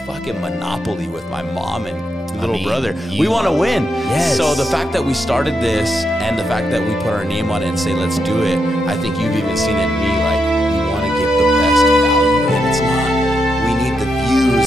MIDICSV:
0, 0, Header, 1, 10, 480
1, 0, Start_track
1, 0, Tempo, 763359
1, 216, Time_signature, 4, 2, 24, 8
1, 3574, Tempo, 750000
1, 6454, Tempo, 769231
1, 7894, Tempo, 740741
1, 9295, End_track
2, 0, Start_track
2, 0, Title_t, "Flute"
2, 0, Program_c, 0, 73
2, 0, Note_on_c, 0, 76, 62
2, 213, Note_on_c, 0, 74, 50
2, 222, Note_off_c, 0, 76, 0
2, 691, Note_off_c, 0, 74, 0
2, 694, Note_on_c, 0, 72, 56
2, 1870, Note_off_c, 0, 72, 0
2, 2134, Note_on_c, 0, 79, 73
2, 3091, Note_on_c, 0, 77, 70
2, 3100, Note_off_c, 0, 79, 0
2, 3331, Note_on_c, 0, 76, 75
2, 3340, Note_off_c, 0, 77, 0
2, 4052, Note_on_c, 0, 74, 73
2, 4062, Note_off_c, 0, 76, 0
2, 4528, Note_off_c, 0, 74, 0
2, 4532, Note_on_c, 0, 72, 74
2, 5845, Note_on_c, 0, 74, 78
2, 5855, Note_off_c, 0, 72, 0
2, 5963, Note_off_c, 0, 74, 0
2, 5967, Note_on_c, 0, 76, 85
2, 6747, Note_off_c, 0, 76, 0
2, 6940, Note_on_c, 0, 83, 115
2, 7864, Note_off_c, 0, 83, 0
2, 7891, Note_on_c, 0, 81, 87
2, 8848, Note_on_c, 0, 79, 107
2, 8858, Note_off_c, 0, 81, 0
2, 9295, Note_off_c, 0, 79, 0
2, 9295, End_track
3, 0, Start_track
3, 0, Title_t, "Violin section"
3, 0, Program_c, 1, 48
3, 0, Note_on_c, 1, 76, 61
3, 212, Note_on_c, 1, 74, 53
3, 215, Note_off_c, 1, 76, 0
3, 694, Note_on_c, 1, 72, 60
3, 695, Note_off_c, 1, 74, 0
3, 1870, Note_off_c, 1, 72, 0
3, 2133, Note_on_c, 1, 79, 74
3, 3069, Note_off_c, 1, 79, 0
3, 3095, Note_on_c, 1, 77, 63
3, 3328, Note_on_c, 1, 76, 84
3, 3336, Note_off_c, 1, 77, 0
3, 4054, Note_off_c, 1, 76, 0
3, 4054, Note_on_c, 1, 74, 69
3, 4529, Note_on_c, 1, 72, 86
3, 4537, Note_off_c, 1, 74, 0
3, 5826, Note_off_c, 1, 72, 0
3, 5841, Note_on_c, 1, 74, 78
3, 5957, Note_on_c, 1, 76, 97
3, 5967, Note_off_c, 1, 74, 0
3, 6919, Note_off_c, 1, 76, 0
3, 6941, Note_on_c, 1, 83, 111
3, 7881, Note_on_c, 1, 81, 90
3, 7890, Note_off_c, 1, 83, 0
3, 8823, Note_off_c, 1, 81, 0
3, 8838, Note_on_c, 1, 79, 101
3, 9295, Note_off_c, 1, 79, 0
3, 9295, End_track
4, 0, Start_track
4, 0, Title_t, "Violin section"
4, 0, Program_c, 2, 48
4, 0, Note_on_c, 2, 76, 53
4, 217, Note_on_c, 2, 77, 52
4, 220, Note_off_c, 2, 76, 0
4, 452, Note_off_c, 2, 77, 0
4, 458, Note_on_c, 2, 72, 50
4, 695, Note_on_c, 2, 74, 57
4, 698, Note_off_c, 2, 72, 0
4, 933, Note_off_c, 2, 74, 0
4, 939, Note_on_c, 2, 72, 50
4, 1175, Note_on_c, 2, 74, 51
4, 1182, Note_off_c, 2, 72, 0
4, 1414, Note_on_c, 2, 72, 54
4, 1419, Note_off_c, 2, 74, 0
4, 1639, Note_off_c, 2, 72, 0
4, 1646, Note_on_c, 2, 72, 50
4, 1884, Note_off_c, 2, 72, 0
4, 1888, Note_on_c, 2, 74, 55
4, 2131, Note_off_c, 2, 74, 0
4, 2132, Note_on_c, 2, 76, 62
4, 2373, Note_off_c, 2, 76, 0
4, 2376, Note_on_c, 2, 72, 59
4, 2614, Note_off_c, 2, 72, 0
4, 2617, Note_on_c, 2, 71, 60
4, 3096, Note_off_c, 2, 71, 0
4, 3097, Note_on_c, 2, 69, 62
4, 3576, Note_off_c, 2, 69, 0
4, 3582, Note_on_c, 2, 67, 54
4, 4061, Note_on_c, 2, 69, 67
4, 4062, Note_off_c, 2, 67, 0
4, 4295, Note_off_c, 2, 69, 0
4, 4298, Note_on_c, 2, 71, 67
4, 4534, Note_on_c, 2, 72, 74
4, 4539, Note_off_c, 2, 71, 0
4, 5020, Note_off_c, 2, 72, 0
4, 5025, Note_on_c, 2, 69, 76
4, 5498, Note_on_c, 2, 72, 79
4, 5502, Note_off_c, 2, 69, 0
4, 5968, Note_on_c, 2, 71, 80
4, 5973, Note_off_c, 2, 72, 0
4, 6440, Note_off_c, 2, 71, 0
4, 6451, Note_on_c, 2, 69, 78
4, 6697, Note_off_c, 2, 69, 0
4, 6699, Note_on_c, 2, 72, 77
4, 6947, Note_off_c, 2, 72, 0
4, 6951, Note_on_c, 2, 74, 76
4, 7892, Note_on_c, 2, 76, 90
4, 7894, Note_off_c, 2, 74, 0
4, 8371, Note_off_c, 2, 76, 0
4, 8375, Note_on_c, 2, 72, 85
4, 8850, Note_off_c, 2, 72, 0
4, 8857, Note_on_c, 2, 76, 81
4, 9089, Note_on_c, 2, 74, 83
4, 9090, Note_off_c, 2, 76, 0
4, 9295, Note_off_c, 2, 74, 0
4, 9295, End_track
5, 0, Start_track
5, 0, Title_t, "Cello section"
5, 0, Program_c, 3, 48
5, 0, Note_on_c, 3, 64, 69
5, 216, Note_on_c, 3, 62, 61
5, 218, Note_off_c, 3, 64, 0
5, 697, Note_off_c, 3, 62, 0
5, 699, Note_on_c, 3, 60, 65
5, 1872, Note_off_c, 3, 60, 0
5, 2142, Note_on_c, 3, 67, 83
5, 3073, Note_off_c, 3, 67, 0
5, 3103, Note_on_c, 3, 65, 73
5, 3339, Note_off_c, 3, 65, 0
5, 3344, Note_on_c, 3, 64, 83
5, 4058, Note_on_c, 3, 62, 93
5, 4062, Note_off_c, 3, 64, 0
5, 4531, Note_on_c, 3, 60, 90
5, 4539, Note_off_c, 3, 62, 0
5, 5826, Note_off_c, 3, 60, 0
5, 5849, Note_on_c, 3, 62, 88
5, 5964, Note_on_c, 3, 64, 111
5, 5971, Note_off_c, 3, 62, 0
5, 6942, Note_off_c, 3, 64, 0
5, 6942, Note_on_c, 3, 71, 123
5, 7871, Note_off_c, 3, 71, 0
5, 7889, Note_on_c, 3, 69, 105
5, 8845, Note_on_c, 3, 67, 108
5, 8847, Note_off_c, 3, 69, 0
5, 9295, Note_off_c, 3, 67, 0
5, 9295, End_track
6, 0, Start_track
6, 0, Title_t, "Viola section"
6, 0, Program_c, 4, 48
6, 0, Note_on_c, 4, 64, 54
6, 208, Note_on_c, 4, 62, 54
6, 212, Note_off_c, 4, 64, 0
6, 683, Note_off_c, 4, 62, 0
6, 690, Note_on_c, 4, 60, 55
6, 1892, Note_off_c, 4, 60, 0
6, 2132, Note_on_c, 4, 67, 76
6, 3068, Note_off_c, 4, 67, 0
6, 3094, Note_on_c, 4, 65, 73
6, 3334, Note_on_c, 4, 64, 80
6, 3335, Note_off_c, 4, 65, 0
6, 4054, Note_on_c, 4, 62, 72
6, 4057, Note_off_c, 4, 64, 0
6, 4528, Note_on_c, 4, 60, 78
6, 4537, Note_off_c, 4, 62, 0
6, 5843, Note_on_c, 4, 62, 76
6, 5851, Note_off_c, 4, 60, 0
6, 5959, Note_on_c, 4, 64, 89
6, 5968, Note_off_c, 4, 62, 0
6, 6920, Note_off_c, 4, 64, 0
6, 6944, Note_on_c, 4, 71, 124
6, 7872, Note_off_c, 4, 71, 0
6, 7885, Note_on_c, 4, 69, 94
6, 8844, Note_off_c, 4, 69, 0
6, 8846, Note_on_c, 4, 67, 100
6, 9295, Note_off_c, 4, 67, 0
6, 9295, End_track
7, 0, Start_track
7, 0, Title_t, "Harp"
7, 0, Program_c, 5, 46
7, 0, Note_on_c, 5, 48, 38
7, 0, Note_on_c, 5, 64, 30
7, 0, Note_on_c, 5, 67, 34
7, 0, Note_on_c, 5, 72, 33
7, 102, Note_on_c, 5, 53, 42
7, 130, Note_on_c, 5, 60, 37
7, 160, Note_on_c, 5, 68, 35
7, 179, Note_off_c, 5, 48, 0
7, 194, Note_off_c, 5, 64, 0
7, 208, Note_off_c, 5, 67, 0
7, 687, Note_off_c, 5, 72, 0
7, 2023, Note_on_c, 5, 55, 47
7, 2042, Note_off_c, 5, 60, 0
7, 2050, Note_on_c, 5, 60, 41
7, 2079, Note_on_c, 5, 67, 42
7, 2097, Note_off_c, 5, 53, 0
7, 2125, Note_off_c, 5, 68, 0
7, 3944, Note_on_c, 5, 57, 59
7, 3963, Note_off_c, 5, 60, 0
7, 3971, Note_on_c, 5, 60, 47
7, 4001, Note_on_c, 5, 64, 46
7, 4020, Note_off_c, 5, 55, 0
7, 4029, Note_on_c, 5, 69, 48
7, 4049, Note_off_c, 5, 67, 0
7, 5851, Note_on_c, 5, 50, 66
7, 5880, Note_on_c, 5, 62, 50
7, 5902, Note_off_c, 5, 64, 0
7, 5910, Note_on_c, 5, 64, 53
7, 5930, Note_off_c, 5, 69, 0
7, 5936, Note_off_c, 5, 57, 0
7, 5938, Note_on_c, 5, 69, 53
7, 5950, Note_off_c, 5, 60, 0
7, 7778, Note_on_c, 5, 48, 67
7, 7805, Note_on_c, 5, 52, 57
7, 7834, Note_on_c, 5, 67, 49
7, 7851, Note_off_c, 5, 50, 0
7, 7855, Note_off_c, 5, 69, 0
7, 7863, Note_on_c, 5, 69, 59
7, 7865, Note_off_c, 5, 62, 0
7, 8375, Note_off_c, 5, 64, 0
7, 9295, Note_off_c, 5, 48, 0
7, 9295, Note_off_c, 5, 52, 0
7, 9295, Note_off_c, 5, 67, 0
7, 9295, Note_off_c, 5, 69, 0
7, 9295, End_track
8, 0, Start_track
8, 0, Title_t, "Clarinet"
8, 0, Program_c, 6, 71
8, 0, Note_on_c, 6, 55, 55
8, 207, Note_on_c, 6, 53, 63
8, 216, Note_off_c, 6, 55, 0
8, 681, Note_off_c, 6, 53, 0
8, 685, Note_on_c, 6, 53, 52
8, 1865, Note_off_c, 6, 53, 0
8, 2128, Note_on_c, 6, 60, 81
8, 3094, Note_on_c, 6, 57, 70
8, 3103, Note_off_c, 6, 60, 0
8, 3337, Note_on_c, 6, 55, 66
8, 3346, Note_off_c, 6, 57, 0
8, 4046, Note_off_c, 6, 55, 0
8, 4050, Note_on_c, 6, 53, 79
8, 4531, Note_on_c, 6, 52, 77
8, 4541, Note_off_c, 6, 53, 0
8, 5855, Note_on_c, 6, 53, 77
8, 5865, Note_off_c, 6, 52, 0
8, 5964, Note_on_c, 6, 57, 100
8, 5974, Note_off_c, 6, 53, 0
8, 6762, Note_off_c, 6, 57, 0
8, 6943, Note_on_c, 6, 62, 98
8, 7865, Note_off_c, 6, 62, 0
8, 7885, Note_on_c, 6, 60, 100
8, 8825, Note_off_c, 6, 60, 0
8, 8850, Note_on_c, 6, 60, 98
8, 9295, Note_off_c, 6, 60, 0
8, 9295, End_track
9, 0, Start_track
9, 0, Title_t, "Timpani"
9, 0, Program_c, 7, 47
9, 7891, Note_on_c, 7, 48, 84
9, 8582, Note_off_c, 7, 48, 0
9, 9295, End_track
10, 0, Start_track
10, 0, Title_t, "Double bass section"
10, 0, Program_c, 8, 48
10, 0, Note_on_c, 8, 36, 46
10, 188, Note_off_c, 8, 36, 0
10, 210, Note_on_c, 8, 41, 56
10, 2106, Note_off_c, 8, 41, 0
10, 2128, Note_on_c, 8, 40, 54
10, 4029, Note_off_c, 8, 40, 0
10, 4053, Note_on_c, 8, 41, 66
10, 5946, Note_off_c, 8, 41, 0
10, 5967, Note_on_c, 8, 38, 79
10, 7864, Note_off_c, 8, 38, 0
10, 7890, Note_on_c, 8, 36, 79
10, 9295, Note_off_c, 8, 36, 0
10, 9295, End_track
0, 0, End_of_file